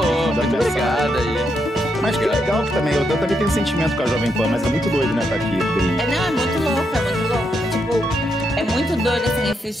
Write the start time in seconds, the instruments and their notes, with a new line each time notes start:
Already playing: alto saxophone D4
0.02 fingered electric bass D2, nylon-string guitar B3, clean electric guitar D5, tonewheel organ D5 F#5 A5, kick, crash, muted conga, low conga, low agogo, shekere
0.13 clean electric guitar F#5, shekere
0.22 nylon-string guitar A3, clean electric guitar D5, closed hi-hat, high conga
0.31 clean electric guitar A5, low conga, shekere
0.41 nylon-string guitar A3, clean electric guitar D5, closed hi-hat, low conga, low agogo
0.50 muted conga, high conga
0.59 fingered electric bass D2, nylon-string guitar B3, alto saxophone F#4, muted clean electric guitar stroke, snare, closed hi-hat, shekere
0.69 clean electric guitar F#5
0.78 nylon-string guitar A3, clean electric guitar D5, closed hi-hat, low conga, low agogo
0.90 high conga
0.97 fingered electric bass D2, nylon-string guitar A3, alto saxophone A4, clean electric guitar D5, closed hi-hat, muted conga
1.08 nylon-string guitar B3, clean electric guitar D6
1.17 fingered electric bass D2, muted clean electric guitar stroke, kick, closed hi-hat, high conga, low conga, low agogo, shekere
1.27 nylon-string guitar C#4, clean electric guitar F#5
1.35 alto saxophone B4, clean electric guitar D5, closed hi-hat, low agogo
1.46 nylon-string guitar D4, clean electric guitar A5, muted conga, shekere
1.54 alto saxophone A4, clean electric guitar D5, closed hi-hat, high conga, low conga
1.65 nylon-string guitar E4
1.75 fingered electric bass A1, clean electric guitar D5, snare, closed hi-hat, low agogo, shekere
1.84 nylon-string guitar D4, clean electric guitar F#5, high conga, shekere
1.93 alto saxophone G4, closed hi-hat, muted conga, low conga
2.03 nylon-string guitar A3, clean electric guitar A5, shekere
2.12 nylon-string guitar C#4, alto saxophone A4, clean electric guitar D5, closed hi-hat, high conga, low agogo
2.31 fingered electric bass D2, nylon-string guitar B3, alto saxophone B4, clean electric guitar D5, kick, closed hi-hat, muted conga, low conga, low agogo, shekere
2.43 clean electric guitar F#5, shekere
2.52 nylon-string guitar A3, alto saxophone A4, clean electric guitar D5, closed hi-hat, high conga
2.62 clean electric guitar A5, low conga, shekere
2.70 nylon-string guitar A3, alto saxophone F#4, clean electric guitar D5, closed hi-hat, low conga, low agogo
2.79 muted conga, high conga
2.91 fingered electric bass D2, nylon-string guitar B3, alto saxophone F#4, clean electric guitar D5, snare, closed hi-hat, shekere
3.01 clean electric guitar F#5
3.09 nylon-string guitar A3, alto saxophone E4, clean electric guitar D5, closed hi-hat, low conga, low agogo
3.18 high conga
3.29 fingered electric bass D2, nylon-string guitar A3, alto saxophone E4, clean electric guitar D5, closed hi-hat, muted conga
3.39 nylon-string guitar B3, clean electric guitar D6
3.47 fingered electric bass D2, alto saxophone D4, clean electric guitar D5, kick, closed hi-hat, high conga, low conga, low agogo, shekere
3.58 nylon-string guitar C#4, clean electric guitar F#5
3.67 clean electric guitar D5, closed hi-hat, low agogo
3.76 nylon-string guitar D4, clean electric guitar A5, muted conga, shekere
3.87 clean electric guitar D5, closed hi-hat, high conga, low conga
3.98 nylon-string guitar E4
4.05 fingered electric bass A1, clean electric guitar D5, snare, closed hi-hat, low agogo, shekere
4.15 nylon-string guitar D4, clean electric guitar F#5, high conga, shekere
4.26 closed hi-hat, muted conga, low conga
4.35 nylon-string guitar A3, clean electric guitar A5, shekere
4.44 nylon-string guitar C#4, alto saxophone C#4, clean electric guitar D5, closed hi-hat, high conga, low agogo
4.63 fingered electric bass A1, nylon-string guitar B3, tonewheel organ C#5 E5, clean electric guitar C#5, kick, closed hi-hat, muted conga, low conga, low agogo, shekere
4.74 clean electric guitar E5, shekere
4.82 nylon-string guitar A3, clean electric guitar C#5, closed hi-hat, high conga
4.93 clean electric guitar A5, low conga, shekere
5.01 nylon-string guitar A3, alto saxophone D4, clean electric guitar C#5, closed hi-hat, low conga, low agogo
5.12 muted conga, high conga
5.21 fingered electric bass A1, nylon-string guitar B3, alto saxophone E4, clean electric guitar C#5, snare, closed hi-hat, shekere
5.31 clean electric guitar E5
5.40 nylon-string guitar A3, clean electric guitar C#5, closed hi-hat, low conga, low agogo
5.51 high conga
5.60 fingered electric bass A1, nylon-string guitar A3, alto saxophone A4, clean electric guitar C#5, closed hi-hat, muted conga
5.69 nylon-string guitar B3, clean electric guitar C#6
5.79 fingered electric bass A1, clean electric guitar C#5, kick, closed hi-hat, high conga, low conga, low agogo, shekere
5.88 nylon-string guitar C#4, clean electric guitar E5
5.98 alto saxophone B4, clean electric guitar C#5, closed hi-hat, low agogo
6.08 nylon-string guitar D4, clean electric guitar A5, muted conga, shekere
6.18 alto saxophone A4, clean electric guitar C#5, closed hi-hat, high conga, low conga
6.28 nylon-string guitar E4
6.37 fingered electric bass E2, clean electric guitar C#5, snare, closed hi-hat, low agogo, shekere
6.47 nylon-string guitar C#4, clean electric guitar E5, high conga, shekere
6.56 alto saxophone G4, closed hi-hat, muted conga, low conga
6.66 nylon-string guitar A3, clean electric guitar A5, shekere
6.75 nylon-string guitar C#4, alto saxophone A4, clean electric guitar C#5, closed hi-hat, high conga, low agogo
6.94 fingered electric bass A1, nylon-string guitar B3, alto saxophone B4, clean electric guitar C#5, kick, closed hi-hat, muted conga, low conga, low agogo, shekere
7.05 clean electric guitar E5
7.14 nylon-string guitar A3, alto saxophone A4, clean electric guitar C#5, closed hi-hat, high conga
7.25 clean electric guitar A5
7.33 nylon-string guitar A3, alto saxophone F#4, clean electric guitar C#5, kick, closed hi-hat, low conga, low agogo
7.44 muted conga, high conga
7.53 fingered electric bass A1, nylon-string guitar B3, clean electric guitar C#5, snare, closed hi-hat, shekere
7.64 clean electric guitar E5
7.72 nylon-string guitar A3, alto saxophone E4, clean electric guitar C#5, closed hi-hat, low conga, low agogo, shekere
7.82 high conga, low conga
7.91 fingered electric bass A1, nylon-string guitar A3, alto saxophone E4, closed hi-hat, muted conga, shekere
8.03 nylon-string guitar B3, clean electric guitar C#6
8.10 fingered electric bass A1, clean electric guitar C#5, kick, closed hi-hat, high conga, low conga, low agogo, shekere
8.14 alto saxophone C#4
8.22 nylon-string guitar C#4, muted clean electric guitar stroke
8.30 clean electric guitar C#5, closed hi-hat, low agogo, shekere
8.40 nylon-string guitar D4, clean electric guitar A5, muted conga, low conga, shekere
8.49 clean electric guitar C#5, kick, closed hi-hat, low conga
8.59 nylon-string guitar E4, low conga
8.68 fingered electric bass E2, clean electric guitar C#5, snare, closed hi-hat, high conga, low agogo, shekere
8.80 nylon-string guitar C#4, clean electric guitar E5
8.88 closed hi-hat, low conga, shekere
8.97 nylon-string guitar A3, clean electric guitar A5
9.06 nylon-string guitar C#4, alto saxophone B4, clean electric guitar C#5, closed hi-hat, low conga, low agogo
9.18 shekere
9.26 fingered electric bass D2, nylon-string guitar B3, clean electric guitar D5, tonewheel organ D5 F#5, kick, closed hi-hat, muted conga, low conga, low agogo, shekere
9.37 clean electric guitar F#5, shekere
9.45 nylon-string guitar A3, clean electric guitar D5, closed hi-hat, high conga